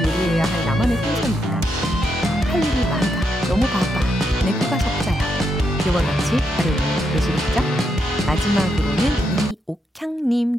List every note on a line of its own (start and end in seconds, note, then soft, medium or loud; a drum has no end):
0.04 0.19 A1 loud
0.04 0.23 A2 medium
0.04 0.23 E3 medium
0.04 0.23 A3 loud
0.04 1.20 C#5 medium
0.04 kick loud
0.04 open hi-hat medium
0.24 0.39 A1 loud
0.24 0.42 A2 medium
0.24 0.42 E3 medium
0.44 0.59 A1 medium
0.44 0.63 A2 loud
0.44 0.62 E3 loud
0.44 0.63 A3 loud
0.44 snare loud
0.44 open hi-hat medium
0.64 0.78 A1 medium
0.64 0.81 A2 medium
0.64 0.81 E3 medium
0.83 0.98 E2 medium
0.83 1.01 A2 medium
0.83 1.01 E3 medium
0.83 kick loud
0.83 open hi-hat medium
1.02 1.18 A1 medium
1.02 1.21 A2 medium
1.02 1.22 E3 loud
1.02 1.22 A3 loud
1.22 1.38 A1 medium
1.22 1.41 A2 medium
1.22 1.41 E3 medium
1.22 snare loud
1.22 open hi-hat medium
1.43 1.57 G2 medium
1.43 1.61 A2 medium
1.43 1.61 E3 medium
1.62 1.93 E1 medium
1.62 1.81 E3 medium
1.62 1.82 G#3 medium
1.62 1.82 B3 medium
1.62 kick loud
1.62 crash loud
1.62 crash medium
1.83 2.01 E3 medium
1.83 2.01 G#3 medium
1.83 2.02 C6 medium
1.83 snare loud
1.93 kick medium
2.02 2.18 E1 medium
2.02 2.21 E3 loud
2.02 2.22 G#3 medium
2.02 2.22 B3 loud
2.02 2.21 G5 medium
2.02 kick medium
2.02 crash medium
2.22 2.38 E1 medium
2.22 2.41 E3 medium
2.22 2.41 G#3 medium
2.22 2.42 F5 medium
2.22 snare loud
2.42 2.57 E1 medium
2.42 2.61 E3 medium
2.42 2.61 G#3 medium
2.42 3.00 E5 loud
2.42 kick loud
2.42 crash medium
2.62 2.78 E1 medium
2.62 2.81 E3 medium
2.62 2.81 G#3 medium
2.62 2.82 B3 loud
2.62 snare loud
2.72 kick medium
2.82 3.13 A#1 medium
2.82 3.00 E3 medium
2.82 3.00 G#3 medium
2.82 kick medium
2.82 crash medium
3.00 3.20 E3 medium
3.00 3.20 G#3 medium
3.00 3.20 D5 loud
3.00 snare loud
3.22 3.52 B1 medium
3.22 3.41 B2 medium
3.22 3.41 F#3 medium
3.22 3.41 B3 medium
3.22 3.42 D5 medium
3.22 kick loud
3.22 crash medium
3.42 3.60 B2 medium
3.42 3.60 F#3 medium
3.42 3.63 C5 medium
3.42 snare loud
3.52 kick medium
3.61 3.77 B1 medium
3.61 3.80 B2 medium
3.61 3.81 F#3 loud
3.61 3.81 B3 loud
3.61 3.79 D5 medium
3.61 kick loud
3.61 crash medium
3.80 3.97 B1 medium
3.80 3.99 B2 medium
3.80 4.00 F#3 medium
3.80 4.00 D5 medium
3.80 snare loud
4.00 4.16 B1 loud
4.00 4.19 B2 medium
4.00 4.19 F#3 medium
4.00 4.39 B4 loud
4.00 kick loud
4.00 crash medium
4.21 4.36 B1 medium
4.21 4.39 B2 loud
4.21 4.40 F#3 loud
4.21 4.40 B3 loud
4.21 snare loud
4.31 kick medium
4.41 4.71 A2 medium
4.41 4.59 B2 medium
4.41 4.59 F#3 medium
4.41 kick medium
4.41 crash medium
4.61 4.79 B2 medium
4.61 4.79 F#3 medium
4.61 5.00 F5 loud
4.61 snare loud
4.79 5.11 G1 loud
4.79 4.99 G2 loud
4.79 4.99 D3 medium
4.79 5.00 G3 medium
4.79 kick loud
4.79 crash medium
5.00 5.18 G2 medium
5.00 5.18 D3 medium
5.00 5.20 G5 medium
5.00 snare loud
5.10 kick medium
5.19 5.35 G1 loud
5.19 5.38 G2 medium
5.19 5.38 D3 loud
5.19 5.39 G3 loud
5.19 5.39 D5 medium
5.19 kick loud
5.19 crash medium
5.39 5.55 G1 medium
5.39 5.57 G2 medium
5.39 5.58 D3 medium
5.39 5.59 A4 medium
5.39 snare loud
5.58 5.75 G1 medium
5.58 5.77 G2 medium
5.58 5.78 D3 medium
5.58 5.79 G4 loud
5.58 kick loud
5.58 crash medium
5.78 5.95 G1 medium
5.78 5.98 G2 medium
5.78 5.98 D3 loud
5.78 5.98 G3 medium
5.78 snare loud
5.89 kick medium
5.99 6.30 C#2 medium
5.99 6.18 G2 medium
5.99 6.18 D3 medium
5.99 6.18 B4 medium
5.99 6.19 D5 loud
5.99 kick medium
5.99 crash medium
6.19 6.37 G2 medium
6.19 6.37 D3 medium
6.19 6.38 B4 medium
6.19 6.38 D5 medium
6.19 snare loud
6.38 6.69 D2 medium
6.38 6.58 D3 medium
6.38 6.58 F#3 loud
6.38 6.58 A3 medium
6.38 6.58 F#4 medium
6.38 6.59 D5 medium
6.38 kick loud
6.38 crash medium
6.59 6.77 D3 medium
6.59 6.77 F#3 medium
6.59 6.78 A4 medium
6.59 6.79 C5 medium
6.59 snare loud
6.68 kick medium
6.78 6.94 D2 medium
6.78 6.97 D3 medium
6.78 6.97 F#3 medium
6.78 6.98 A3 loud
6.78 6.97 A4 medium
6.78 6.97 C5 medium
6.78 kick loud
6.78 crash medium
6.98 7.14 D2 loud
6.98 7.16 D3 medium
6.98 7.17 F#3 medium
6.98 7.17 A4 medium
6.98 7.18 C5 medium
6.98 snare loud
7.18 7.34 D2 medium
7.18 7.37 D3 medium
7.18 7.37 F#3 medium
7.18 7.37 F#4 medium
7.18 7.38 A4 medium
7.18 kick loud
7.18 crash medium
7.37 7.53 D2 medium
7.37 7.57 D3 loud
7.37 7.57 F#3 medium
7.37 7.58 A3 medium
7.37 7.57 F#4 medium
7.37 7.59 A4 medium
7.37 snare loud
7.48 kick medium
7.58 7.89 B2 medium
7.58 7.77 D3 medium
7.58 7.77 F#3 medium
7.58 7.78 F#4 medium
7.58 7.78 A4 medium
7.58 kick medium
7.58 crash medium
7.78 7.97 D3 medium
7.78 7.97 F#3 medium
7.78 8.94 G#4 loud
7.78 snare loud
7.98 8.28 E1 loud
7.98 8.17 E3 medium
7.98 8.18 G#3 loud
7.98 8.18 B3 loud
7.98 kick loud
7.98 crash medium
8.19 8.37 E3 medium
8.19 8.36 G#3 medium
8.19 snare loud
8.28 kick medium
8.38 8.53 E1 medium
8.38 8.57 E3 medium
8.38 8.57 G#3 loud
8.38 8.58 B3 loud
8.38 kick loud
8.38 crash medium
8.58 8.73 E1 loud
8.58 8.76 E3 medium
8.58 8.76 G#3 medium
8.58 snare loud
8.78 8.93 E1 medium
8.78 8.96 E3 medium
8.78 8.96 G#3 medium
8.78 kick loud
8.78 crash medium
8.97 9.12 E1 medium
8.97 9.16 E3 medium
8.97 9.17 G#3 medium
8.97 9.17 B3 loud
8.97 snare loud
9.08 kick medium
9.18 9.48 D2 medium
9.18 9.36 E3 medium
9.18 9.36 G#3 medium
9.18 kick medium
9.18 crash medium
9.38 9.51 E3 medium
9.38 9.51 G#3 medium
9.38 snare loud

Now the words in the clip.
요리해야 할 나만의 생선이 있다. 아, 할 일이 많다. 너무 바빠. 내 코가 석자야. 요와 같이 활용이 되시겠죠? 마지막으로는 이옥향님